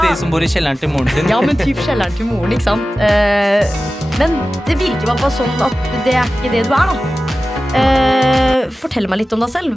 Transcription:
Already playing: grand piano F3 G#3 C#4 F4
0.19 analog synth bass C#2
0.46 kick
0.85 analog synth bass C#2
0.98 grand piano F3 G#3 C#4 F4, finger snap, kick
1.11 grand piano F3 G#3 C#4 F4
1.51 analog synth bass A#1, kick
1.77 grand piano F3 A#3 D4 F4
2.03 finger snap, kick
2.30 analog synth bass A#1
2.43 grand piano F3 A#3 D4 F4
2.56 kick
2.69 grand piano F3 A#3 D4 F4
2.96 analog synth bass A#1
3.09 kick, snare
3.61 analog synth bass D#2, grand piano G#3 B3 D#4 F#4, analog synth pad G#4 F#5 B5, muted clean electric guitar stroke, kick, crash
3.74 clean electric guitar B3 D#4 F#4, closed hi-hat
3.87 clean electric guitar B3 D#4 F#4
4.01 analog synth bass D#2, muted clean electric guitar stroke, closed hi-hat
4.14 grand piano G#3 B3 D#4 F#4, muted clean electric guitar stroke, kick, snare, clap
4.27 muted clean electric guitar stroke, closed hi-hat
4.40 analog synth bass F#2
4.53 muted clean electric guitar stroke, closed hi-hat
4.66 analog synth bass F#2, grand piano G#3 B3 D#4 F4, muted clean electric guitar stroke, kick
4.79 clean electric guitar B3 D#4 F#4, closed hi-hat
4.93 analog synth bass D#2, clean electric guitar B3 D#4 F#4
5.06 muted clean electric guitar stroke, closed hi-hat
5.19 grand piano G#3 B3 D#4 F#4, kick, snare, clap
5.32 muted clean electric guitar stroke, closed hi-hat
5.45 analog synth bass D#2, clean electric guitar B3 D#4 F#4
5.58 muted clean electric guitar stroke, closed hi-hat
5.72 analog synth bass D#2, grand piano G#3 B3 D#4 F#4, muted clean electric guitar stroke, kick
5.85 clean electric guitar B3 D#4 F#4, closed hi-hat
5.98 clean electric guitar B3 D#4 F#4
6.11 analog synth bass D#2, muted clean electric guitar stroke, closed hi-hat
6.24 grand piano G#3 B3 D#4 G#4, muted clean electric guitar stroke, kick, snare, clap
6.37 muted clean electric guitar stroke, closed hi-hat
6.51 analog synth bass F#2
6.64 muted clean electric guitar stroke, closed hi-hat
6.77 analog synth bass F#2, grand piano G#3 B3 D#4 F#4, muted clean electric guitar stroke, kick
6.90 clean electric guitar B3 D#4 F#4, closed hi-hat
7.03 analog synth bass D#2, clean electric guitar B3 D#4 F#4
7.16 muted clean electric guitar stroke, closed hi-hat
7.30 grand piano G#3 B3 D#4 F#4, kick, snare, clap
7.43 muted clean electric guitar stroke, closed hi-hat
7.56 analog synth bass C#2, clean electric guitar G#3 C#4 F4, grand piano G#3 C#4 F4 G#4, analog synth pad F5 C#6
7.69 muted clean electric guitar stroke, closed hi-hat
7.82 analog synth bass C#2, muted clean electric guitar stroke, kick
7.95 clean electric guitar G#3 C#4 F4, closed hi-hat
8.08 clean electric guitar G#3 C#4 F4
8.22 analog synth bass C#2, muted clean electric guitar stroke, closed hi-hat
8.35 grand piano G#3 C#4 F4 G#4, muted clean electric guitar stroke, kick, snare, clap
8.48 muted clean electric guitar stroke, closed hi-hat

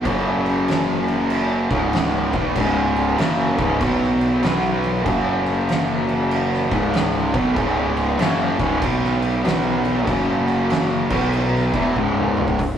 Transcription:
0.05 picked electric bass F#1, distorted electric guitar F#2 C#3 F#3, kick, crash
0.46 crash
0.68 snare, crash
1.08 crash
1.30 crash
1.70 picked electric bass C#1, distorted electric guitar C#2 G#2 C#3, kick, crash
1.93 snare, crash
2.33 picked electric bass B1, distorted electric guitar B2 F#3 B3, kick, crash
2.55 picked electric bass C#1, distorted electric guitar C#2 G#2 C#3, kick, crash
2.96 crash
3.17 picked electric bass F#1, distorted electric guitar F#2 C#3 F#3, snare, crash
3.58 picked electric bass C#1, distorted electric guitar C#2 G#2 C#3, kick, crash
3.80 picked electric bass B1, distorted electric guitar B2 F#3 B3, kick, crash
4.03 snare
4.21 crash
4.43 picked electric bass B1, distorted electric guitar B2 F#3 B3, snare, crash
4.84 crash
5.05 picked electric bass F#1, distorted electric guitar F#2 C#3 F#3, kick, crash
5.46 crash
5.69 snare, crash
6.09 crash
6.31 crash
6.53 snare
6.71 picked electric bass C#1, distorted electric guitar C#2 G#2 C#3, kick, crash
6.94 snare, crash
7.34 picked electric bass B1, distorted electric guitar B2 F#3 B3, kick, crash
7.56 picked electric bass C#1, distorted electric guitar C#2 G#2 C#3, kick, crash
7.97 crash
8.18 picked electric bass F#1, distorted electric guitar F#2 C#3 F#3, snare, crash
8.59 picked electric bass C#1, distorted electric guitar C#2 G#2 C#3, kick, crash
8.81 picked electric bass B1, distorted electric guitar B2 F#3 B3, kick, crash
9.04 snare
9.22 crash
9.44 picked electric bass B1, distorted electric guitar B2 F#3 B3, snare, crash
9.85 crash
10.07 picked electric bass F#1, distorted electric guitar F#2 C#3 F#3, kick, crash
10.48 crash
10.70 snare, crash
11.10 picked electric bass B1, distorted electric guitar B2 F#3 B3, kick, crash
11.33 crash
11.56 snare
11.73 picked electric bass E1, distorted electric guitar E2 B2 E3, kick, crash
11.96 picked electric bass C#1, distorted electric guitar C#2 G#2 C#3, kick
12.17 mid tom
12.37 mid tom
12.48 kick
12.59 picked electric bass C#1, kick, open hi-hat

